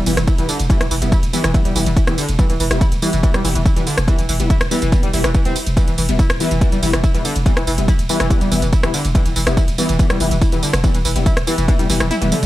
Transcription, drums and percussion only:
0.06 open hi-hat, ride, tambourine
0.17 cross-stick, closed hi-hat, ride, tambourine
0.27 kick, closed hi-hat, ride, tambourine
0.38 closed hi-hat, ride, tambourine
0.49 open hi-hat, ride, tambourine
0.59 closed hi-hat, ride, tambourine
0.70 kick, closed hi-hat, ride, tambourine
0.81 cross-stick, closed hi-hat, ride, tambourine
0.91 open hi-hat, ride, tambourine
1.02 closed hi-hat, ride, tambourine
1.12 kick, closed hi-hat, ride, tambourine
1.23 closed hi-hat, ride, tambourine
1.33 open hi-hat, ride, tambourine
1.44 cross-stick, closed hi-hat, ride, tambourine
1.54 kick, closed hi-hat, ride, tambourine
1.65 closed hi-hat, ride, tambourine
1.76 open hi-hat, ride, tambourine
1.86 closed hi-hat, ride, tambourine
1.97 kick, closed hi-hat, ride, tambourine
2.07 cross-stick, closed hi-hat, ride, tambourine
2.18 open hi-hat, ride, tambourine
2.29 closed hi-hat, ride, tambourine
2.39 kick, closed hi-hat, ride, tambourine
2.50 closed hi-hat, ride, tambourine
2.60 open hi-hat, ride, tambourine
2.71 cross-stick, closed hi-hat, ride, tambourine
2.81 kick, closed hi-hat, ride, tambourine
2.92 closed hi-hat, ride, tambourine
3.02 open hi-hat, ride, tambourine
3.13 closed hi-hat, ride, tambourine
3.23 kick, closed hi-hat, ride, tambourine
3.34 cross-stick, closed hi-hat, ride, tambourine
3.45 open hi-hat, ride, tambourine
3.55 closed hi-hat, ride, tambourine
3.66 kick, closed hi-hat, ride, tambourine
3.76 closed hi-hat, ride, tambourine
3.87 open hi-hat, ride, tambourine
3.98 cross-stick, closed hi-hat, ride, tambourine
4.08 kick, closed hi-hat, ride, tambourine
4.19 closed hi-hat, ride, tambourine
4.29 open hi-hat, ride, tambourine
4.40 closed hi-hat, ride, tambourine
4.50 kick, closed hi-hat, ride, tambourine
4.61 cross-stick, closed hi-hat, ride, tambourine
4.71 open hi-hat, ride, tambourine
4.82 closed hi-hat, ride, tambourine
4.92 kick, closed hi-hat, ride, tambourine
5.03 closed hi-hat, ride, tambourine
5.13 open hi-hat, ride, tambourine
5.24 cross-stick, closed hi-hat, ride, tambourine
5.34 kick, closed hi-hat, ride, tambourine
5.45 closed hi-hat, ride, tambourine
5.56 open hi-hat, ride, tambourine
5.66 closed hi-hat, ride, tambourine
5.77 kick, closed hi-hat, ride, tambourine
5.88 closed hi-hat, ride, tambourine
5.98 open hi-hat, ride, tambourine
6.09 closed hi-hat, ride, tambourine
6.19 kick, closed hi-hat, ride, tambourine
6.30 cross-stick, closed hi-hat, ride, tambourine
6.40 open hi-hat, ride, tambourine
6.51 closed hi-hat, ride, tambourine
6.61 kick, closed hi-hat, ride, tambourine
6.72 closed hi-hat, ride, tambourine
6.83 open hi-hat, ride, tambourine
6.93 cross-stick, closed hi-hat, ride, tambourine
7.04 kick, closed hi-hat, ride, tambourine
7.14 closed hi-hat, ride, tambourine
7.25 open hi-hat, ride, tambourine
7.36 closed hi-hat, ride, tambourine
7.46 kick, closed hi-hat, ride, tambourine
7.57 cross-stick, closed hi-hat, ride, tambourine
7.67 open hi-hat, ride, tambourine
7.78 closed hi-hat, ride, tambourine
7.88 kick, closed hi-hat, ride, tambourine
7.99 closed hi-hat, ride, tambourine
8.09 open hi-hat, ride, tambourine
8.20 cross-stick, closed hi-hat, ride, tambourine
8.30 kick, closed hi-hat, ride, tambourine
8.41 closed hi-hat, ride, tambourine
8.52 open hi-hat, ride, tambourine
8.62 closed hi-hat, ride, tambourine
8.73 kick, closed hi-hat, ride, tambourine
8.83 cross-stick, closed hi-hat, ride, tambourine
8.94 open hi-hat, ride, tambourine
9.05 closed hi-hat, ride, tambourine
9.15 kick, closed hi-hat, ride, tambourine
9.26 closed hi-hat, ride, tambourine
9.36 open hi-hat, ride, tambourine
9.47 cross-stick, closed hi-hat, ride, tambourine
9.57 kick, closed hi-hat, ride, tambourine
9.68 closed hi-hat, ride, tambourine
9.78 open hi-hat, ride, tambourine
9.89 closed hi-hat, ride, tambourine
9.99 kick, closed hi-hat, ride, tambourine
10.10 cross-stick, closed hi-hat, ride, tambourine
10.20 open hi-hat, ride, tambourine
10.31 closed hi-hat, ride, tambourine
10.42 kick, closed hi-hat, ride, tambourine
10.52 closed hi-hat, ride, tambourine
10.63 open hi-hat, ride, tambourine
10.73 cross-stick, closed hi-hat, ride, tambourine
10.84 kick, closed hi-hat, ride, tambourine
10.95 closed hi-hat, ride, tambourine
11.05 open hi-hat, ride, tambourine
11.16 closed hi-hat, ride, tambourine
11.26 kick, closed hi-hat, ride, tambourine
11.37 cross-stick, closed hi-hat, ride, tambourine
11.47 open hi-hat, ride, tambourine
11.58 closed hi-hat, ride, tambourine
11.68 kick, closed hi-hat, high tom, ride, tambourine
11.79 closed hi-hat, high tom, ride, tambourine
11.90 open hi-hat, ride, tambourine
12.00 cross-stick, closed hi-hat, mid tom, ride
12.11 closed hi-hat, mid tom, ride, tambourine
12.22 closed hi-hat, mid tom, ride, tambourine
12.32 mid tom, open hi-hat, ride, tambourine
12.43 closed hi-hat, mid tom, ride, tambourine

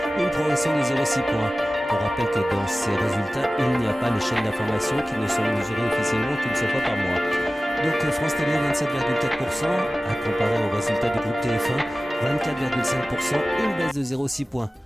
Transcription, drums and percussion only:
0.04 closed hi-hat
0.35 closed hi-hat
0.51 closed hi-hat
0.66 closed hi-hat
0.97 closed hi-hat
1.12 closed hi-hat
1.28 closed hi-hat
1.58 closed hi-hat
1.74 closed hi-hat
1.89 closed hi-hat
2.21 closed hi-hat
2.36 closed hi-hat
2.51 kick, closed hi-hat, crash
2.83 closed hi-hat
3.13 kick, closed hi-hat, mid tom
3.44 closed hi-hat
3.75 kick, closed hi-hat
3.91 mid tom
4.06 closed hi-hat
4.22 closed hi-hat
4.37 kick, clap, closed hi-hat
4.68 closed hi-hat, mid tom
4.99 kick, closed hi-hat
5.30 closed hi-hat
5.46 mid tom
5.61 kick, closed hi-hat
5.93 closed hi-hat
6.23 kick, closed hi-hat, mid tom
6.54 closed hi-hat
6.70 closed hi-hat
6.85 kick, clap, closed hi-hat
7.00 mid tom
7.16 closed hi-hat
7.47 kick, closed hi-hat
7.77 closed hi-hat, mid tom
8.09 kick, closed hi-hat
8.39 closed hi-hat
8.55 mid tom
8.70 kick, closed hi-hat
9.01 closed hi-hat
9.17 closed hi-hat
9.32 kick, clap, closed hi-hat, mid tom
9.63 closed hi-hat
9.94 kick, closed hi-hat
10.10 mid tom
10.25 closed hi-hat
10.56 kick, closed hi-hat
10.87 closed hi-hat, mid tom
11.18 kick, closed hi-hat
11.49 closed hi-hat
11.64 closed hi-hat, mid tom
11.79 kick, clap, closed hi-hat
12.10 closed hi-hat
12.41 kick, closed hi-hat
12.72 closed hi-hat
13.03 kick, closed hi-hat, mid tom
13.35 closed hi-hat
13.65 kick, closed hi-hat
13.81 mid tom

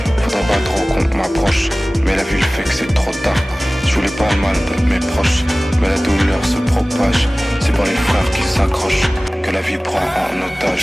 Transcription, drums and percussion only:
0.06 kick, closed hi-hat, shaker
0.18 cross-stick, closed hi-hat, shaker
0.29 open hi-hat, shaker
0.42 open hi-hat, shaker
0.53 kick, cross-stick, clap, closed hi-hat, shaker
0.65 kick, closed hi-hat, shaker
0.76 open hi-hat, shaker
0.89 closed hi-hat, shaker
1.00 kick, closed hi-hat, shaker
1.12 closed hi-hat
1.24 open hi-hat, shaker
1.36 closed hi-hat, shaker
1.47 kick, clap, closed hi-hat, shaker
1.60 closed hi-hat
1.71 clap, open hi-hat, shaker
1.83 closed hi-hat, shaker
1.95 kick, closed hi-hat, shaker
2.07 closed hi-hat, shaker
2.18 cross-stick, open hi-hat, shaker
2.31 open hi-hat, shaker
2.42 kick, clap, closed hi-hat, shaker
2.54 cross-stick, closed hi-hat, shaker
2.66 open hi-hat, shaker
2.78 closed hi-hat, shaker
2.89 kick, closed hi-hat, shaker
3.01 closed hi-hat
3.13 open hi-hat, shaker
3.25 closed hi-hat, shaker
3.36 kick, clap, closed hi-hat, shaker
3.49 closed hi-hat
3.60 open hi-hat, shaker
3.72 closed hi-hat, shaker
3.83 kick, closed hi-hat, shaker
3.96 cross-stick, closed hi-hat, shaker
4.07 open hi-hat, shaker
4.19 closed hi-hat, shaker
4.30 kick, cross-stick, clap, closed hi-hat, shaker
4.43 kick, closed hi-hat, shaker
4.54 open hi-hat, shaker
4.67 closed hi-hat, shaker
4.78 kick, closed hi-hat, shaker
4.90 closed hi-hat
5.02 open hi-hat, shaker
5.14 closed hi-hat, shaker
5.25 kick, clap, closed hi-hat, shaker
5.38 closed hi-hat
5.49 clap, open hi-hat, shaker
5.61 closed hi-hat, shaker
5.72 kick, closed hi-hat, shaker
5.85 closed hi-hat, shaker
5.96 cross-stick, open hi-hat, shaker
6.09 open hi-hat, shaker
6.20 kick, clap, closed hi-hat, shaker
6.32 cross-stick, closed hi-hat, shaker
6.44 open hi-hat, shaker
6.56 closed hi-hat, shaker
6.67 kick, closed hi-hat, shaker
6.79 closed hi-hat
6.91 open hi-hat, shaker
7.03 closed hi-hat, shaker
7.14 kick, clap, closed hi-hat, shaker
7.27 closed hi-hat
7.38 open hi-hat, shaker
7.50 shaker
7.61 kick, closed hi-hat, shaker
7.74 cross-stick, closed hi-hat, shaker
7.85 open hi-hat, shaker
7.97 closed hi-hat, shaker
8.09 kick, cross-stick, clap, closed hi-hat, shaker
8.21 kick, closed hi-hat, shaker
8.32 open hi-hat, shaker
8.45 closed hi-hat, shaker
8.56 kick, closed hi-hat, shaker
8.68 closed hi-hat
8.80 open hi-hat, shaker
8.92 closed hi-hat, shaker
9.03 kick, clap, closed hi-hat, shaker
9.16 closed hi-hat

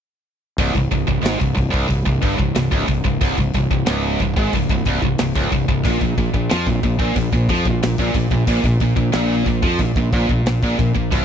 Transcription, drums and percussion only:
0.58 kick, crash
0.75 kick
0.92 kick, crash
1.08 kick
1.25 snare, crash
1.41 kick
1.57 kick, crash
1.74 kick
1.90 kick, crash
2.06 kick
2.22 kick, crash
2.39 kick
2.55 snare, crash
2.72 kick
2.88 kick, crash
3.05 kick
3.21 kick, crash
3.38 kick
3.53 kick, crash
3.71 kick
3.86 snare, crash
4.19 kick, crash
4.37 kick
4.53 kick, crash
4.69 kick
4.85 kick, crash
5.02 kick
5.18 snare, crash
5.35 kick
5.52 kick, crash
5.69 kick
5.85 kick, crash
6.01 kick
6.18 kick, crash
6.34 kick
6.50 snare, crash
6.67 kick
6.83 kick, crash
6.99 kick
7.16 kick, crash
7.32 kick
7.49 kick, crash
7.65 kick
7.83 snare, crash
7.98 kick
8.14 kick, crash
8.31 kick
8.47 kick, crash
8.64 kick
8.80 kick, crash
8.96 kick
9.13 snare, crash
9.46 kick, crash
9.63 kick
9.79 kick, crash
9.96 kick
10.13 kick, crash
10.29 kick
10.46 snare, crash
10.63 kick
10.79 kick, crash
10.96 kick
11.12 kick, crash

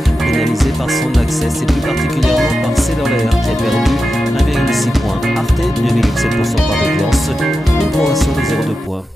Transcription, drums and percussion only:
0.05 kick, closed hi-hat
0.20 closed hi-hat
0.33 closed hi-hat
0.47 closed hi-hat
0.60 kick, snare, clap
0.74 closed hi-hat
0.88 open hi-hat
1.02 closed hi-hat
1.14 kick, closed hi-hat
1.28 closed hi-hat
1.41 closed hi-hat
1.55 closed hi-hat
1.68 kick, snare, clap
1.82 closed hi-hat
1.97 closed hi-hat
2.10 closed hi-hat
2.23 kick, closed hi-hat
2.36 snare, closed hi-hat
2.50 closed hi-hat
2.64 closed hi-hat
2.77 kick, snare, clap
2.91 closed hi-hat
3.05 closed hi-hat
3.19 closed hi-hat
3.31 kick, closed hi-hat
3.45 closed hi-hat
3.59 closed hi-hat
3.72 closed hi-hat
3.86 kick, snare, clap
3.99 closed hi-hat
4.13 closed hi-hat
4.26 closed hi-hat
4.39 kick, closed hi-hat
4.54 closed hi-hat
4.67 closed hi-hat
4.82 closed hi-hat
4.95 kick, snare, clap
5.09 closed hi-hat
5.23 closed hi-hat
5.36 closed hi-hat
5.49 kick, closed hi-hat
5.63 closed hi-hat
5.76 closed hi-hat
5.89 closed hi-hat
6.03 kick, snare, clap
6.17 closed hi-hat
6.32 closed hi-hat
6.44 closed hi-hat
6.58 kick, closed hi-hat
6.72 closed hi-hat
6.85 closed hi-hat
6.99 closed hi-hat
7.12 kick, snare, clap
7.25 closed hi-hat
7.39 closed hi-hat
7.53 closed hi-hat
7.67 kick, closed hi-hat
7.80 closed hi-hat
7.93 closed hi-hat
8.06 closed hi-hat
8.21 kick, snare, clap
8.35 closed hi-hat
8.49 closed hi-hat
8.62 closed hi-hat

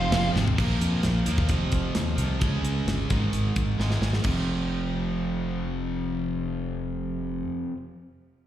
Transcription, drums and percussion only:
0.12 snare, crash
0.36 snare
0.48 floor tom
0.58 kick, crash
0.81 closed hi-hat
1.03 snare, closed hi-hat
1.26 closed hi-hat
1.38 kick
1.49 kick, closed hi-hat
1.72 kick, closed hi-hat
1.95 snare, closed hi-hat
2.18 closed hi-hat
2.41 kick, closed hi-hat
2.65 closed hi-hat
2.88 snare, closed hi-hat
3.10 kick, closed hi-hat
3.33 closed hi-hat
3.56 kick, closed hi-hat
3.80 snare
3.91 snare
4.02 snare
4.13 snare
4.24 kick, crash

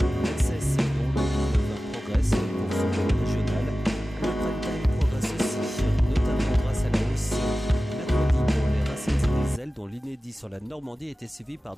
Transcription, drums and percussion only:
0.00 kick, ride
0.24 snare
0.40 kick, ride
0.78 snare, ride
1.17 open hi-hat
1.55 kick, ride
1.76 ride
1.93 ride
2.14 kick
2.32 snare, ride
2.71 ride
2.92 snare
3.09 kick, ride
3.47 ride
3.85 snare, ride
4.24 ride
4.63 ride
4.85 kick
5.01 kick, ride
5.23 snare
5.39 snare, ride
5.61 snare
5.78 ride
5.99 kick
6.15 kick, ride
6.39 snare
6.54 kick, ride
6.94 snare, ride
7.31 open hi-hat
7.70 kick, ride
7.91 ride
8.09 ride
8.30 kick
8.48 snare, ride
8.86 ride
9.08 snare
9.24 kick, ride

